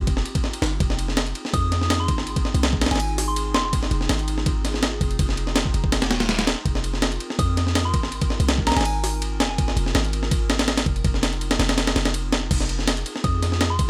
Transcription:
Already playing: F1 C4 D#4 F4 G4
0.07 kick, ride
0.17 snare
0.26 ride
0.35 kick, ride
0.44 snare
0.53 ride
0.62 G1, snare, ride
0.80 F1 G#4, kick, ride
0.90 snare
0.99 ride
1.08 snare
1.17 snare, ride
1.27 ride
1.35 ride
1.45 snare
1.54 F2 D#6, kick, ride
1.72 snare, ride
1.81 snare
1.90 snare, ride
2.00 C6
2.08 G#1, kick, ride
2.18 snare
2.27 ride
2.36 kick, ride
2.45 snare
2.54 C2, ride
2.63 snare, ride
2.73 kick
2.81 snare, ride
2.86 snare, ride
2.91 G#1 G#5, snare, ride
2.96 snare, ride
3.00 ride
3.18 snare, open hi-hat
3.28 C6
3.36 ride
3.54 F1 C6, snare, ride
3.64 C6
3.73 kick, ride
3.83 snare
3.91 F1, ride
4.01 snare
4.09 G#1, snare, ride
4.19 ride
4.28 ride
4.38 snare
4.46 kick, ride
4.65 snare, ride
4.74 snare
4.83 snare, ride
5.01 F1, kick, ride
5.11 ride
5.19 F1, kick, ride
5.29 snare
5.37 ride
5.47 snare
5.56 snare, ride
5.65 kick
5.74 F1, ride
5.84 kick
5.92 snare, ride
6.02 snare, ride
6.11 D#1, snare, ride
6.20 snare, ride
6.29 snare, ride
6.39 snare, ride
6.47 snare, ride
6.65 F1 A#4, kick, ride
6.75 snare
6.84 ride
6.94 snare
7.02 snare, ride
7.12 ride
7.20 ride
7.30 snare
7.39 F2 D#6, kick, ride
7.57 snare, ride
7.67 snare
7.75 snare, ride
7.85 C6
7.94 G#1, kick, ride
8.03 snare
8.12 ride
8.21 kick, ride
8.30 snare
8.40 C2, ride
8.49 snare, ride
8.58 kick
8.67 A#5, snare, ride
8.72 snare, ride
8.76 G#1 G#5, snare, ride
8.81 snare, ride
8.85 G#5, ride
9.04 snare, open hi-hat
9.22 ride
9.40 F1 G#5, snare, ride
9.50 G#5
9.58 kick, ride
9.68 snare
9.77 F1, ride
9.86 snare
9.95 G#1, snare, ride
10.05 ride
10.13 ride
10.23 snare
10.31 kick, ride
10.50 snare, ride
10.59 snare, ride
10.68 snare, ride
10.77 snare, ride
10.86 F1, kick, ride
10.96 ride
11.04 F1, kick, ride
11.14 snare
11.23 snare, ride
11.33 ride
11.41 ride
11.51 snare, ride
11.59 F1, snare, ride
11.69 snare, ride
11.78 snare, ride
11.87 snare, ride
11.96 F1, snare, ride
12.05 snare, ride
12.14 ride
12.32 snare, ride
12.51 F1 C4 D#4 F4 G#4, kick, crash, ride
12.60 snare
12.69 ride
12.79 snare
12.88 snare, ride
12.97 ride
13.06 ride
13.16 snare
13.24 F2 D#6, kick, ride
13.42 snare, ride
13.52 snare
13.61 snare, ride
13.70 C6
13.79 G#1, kick, ride

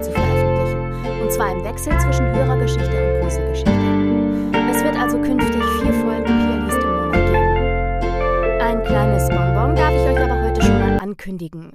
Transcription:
Already playing: D2 G3 A#3 D4 A4
0.15 F1 F3 C4 F4 A4
1.03 F3 C4 F4 A4
1.90 C2 F3 C4 F4 A4
2.34 C2 C4 F4 A4
2.78 F3 C4 F4 A4
3.22 C4 F4 A4
3.27 E4
3.65 G1 G2 D3 G3 A#3 D4 A4
4.10 A#3
4.53 G2 D3 G3 A#3 D4 A4 A#4
4.75 A#4
4.96 D5
5.39 D2 G3 A#3 D4 A4 A#4
5.60 D5
5.81 D2 D4 A4 C5
5.85 G3 A#3 D4
6.25 G2 D3 G3 A#3 D4 A#4
6.69 G3 A#3 C4 D4 A4 D5
6.93 D4
7.13 F1 F3 C4 F4 A4 F5
7.34 A5
7.56 C4 F5
8.01 F3 C4 F4 A4
8.21 D5
8.43 A4 E5
8.86 C2 F3 C4 F5
8.91 F4 A4
9.30 C2 F4 A4 F5
9.34 C4
9.75 F3 C4 F4 A4
10.17 F4 A4 G5
10.21 C4
10.60 G1 G2 D3 G3 A#3 D4 F5
10.64 A4
10.80 G5

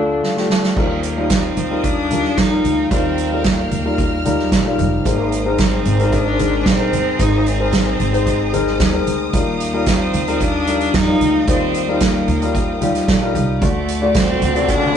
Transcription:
Already playing: D2 D3 A3 D4 F4 A4 D5
0.23 F5, snare
0.36 A3 D4 F4 G4, snare
0.50 A5, snare
0.63 snare
0.77 D#2 D#3 G3 A#3 D#4 F4 A#4 F5 G5 D#6, kick, crash
1.03 closed hi-hat
1.17 G3 D#4 F4 A#4
1.30 C4, kick, snare, closed hi-hat
1.57 D#2, closed hi-hat, floor tom
1.70 G3 D#4 F4 A#4
1.84 D4, kick, closed hi-hat
2.10 G3 D#4 F4 A#4, closed hi-hat, floor tom
2.24 snare
2.37 F2 D#4, kick, snare, closed hi-hat
2.51 G3 D#4 F4 A#4
2.64 D2, closed hi-hat, floor tom
2.91 D#2 D#3 G3 C4 D#4 F4 A#4 F6, kick, closed hi-hat
3.18 closed hi-hat
3.31 G3 D#4 F4 A#4
3.44 A#3, kick, snare, closed hi-hat
3.71 D#2, closed hi-hat, floor tom
3.85 G3 D#4 F4 A#4
3.98 kick, closed hi-hat
4.25 G3 D#4 F4 A#4, closed hi-hat, floor tom
4.39 snare
4.52 A#2, kick, snare, closed hi-hat
4.65 G3 D#4 F4 A#4
4.78 F1, closed hi-hat, floor tom
5.05 G#1 G#2 G#3 A#3 C4 D#4 A#4 C5 G#5 A#5 D#6, kick, closed hi-hat
5.32 closed hi-hat
5.45 G#3 C4 D#4 A#4
5.58 C4, kick, snare, closed hi-hat
5.85 G#1, closed hi-hat, floor tom
5.99 G#3 C4 D#4 A#4, closed hi-hat
6.12 D4, kick, closed hi-hat
6.39 G#3 C4 D#4 A#4, closed hi-hat, floor tom
6.66 A#1 C4, kick, snare, closed hi-hat
6.78 G#3 C4 D#4 A#4
6.93 G1, closed hi-hat, floor tom
7.19 G#1 G#2 G#3 C4 D#4 C5, kick, closed hi-hat
7.46 C4, closed hi-hat
7.59 G#3 C4 D#4 A#4
7.72 kick, snare, closed hi-hat
8.00 G#1, closed hi-hat, floor tom
8.13 G#3 C4 D#4 C5, closed hi-hat
8.26 kick, closed hi-hat
8.53 G#3 C4 D#4 A#4, closed hi-hat, floor tom
8.67 snare
8.80 D#2, kick, snare, closed hi-hat
8.93 G#3 C4 D#4 A#4
9.06 D2, closed hi-hat, floor tom
9.33 D#2 D#3 G3 A#3 D#4 F4 A#4 F5 G5, kick, closed hi-hat
9.60 closed hi-hat
9.73 G3 D#4 F4 A#4
9.86 C4, kick, snare, closed hi-hat
10.14 D#2, closed hi-hat, floor tom
10.27 G3 D#4 F4 A#4, closed hi-hat
10.40 D4, kick, closed hi-hat
10.67 G3 D#4 F4 A#4, closed hi-hat
10.81 closed hi-hat
10.94 F2 D#4, kick, snare, closed hi-hat
11.07 G3 D#4 F4 A#4
11.21 D2, closed hi-hat, floor tom
11.47 D#2 D#3 G3 C4 D#4 F4 C5, kick, closed hi-hat
11.74 closed hi-hat
11.88 G3 D#4 F4 A#4
12.00 A#3, kick, snare, closed hi-hat
12.28 D#2, closed hi-hat, floor tom
12.42 G3 D#4 F4 A#4, closed hi-hat
12.55 kick, closed hi-hat
12.81 G3 D#4 F4 G4, closed hi-hat, floor tom
12.95 snare, closed hi-hat
13.08 A#2, kick, snare, closed hi-hat
13.22 G3 D#4 F4 A#4
13.35 C2, closed hi-hat, floor tom
13.62 D2 D3 A3 D4 F#4 A4 D5 F#5 D6, kick, closed hi-hat, riser
13.88 closed hi-hat
14.01 A3 D4 F#4 D5
14.14 C4, kick, snare, closed hi-hat
14.42 D2, closed hi-hat, floor tom
14.54 A3 D4 F#4 D5, closed hi-hat
14.68 D4, kick, closed hi-hat

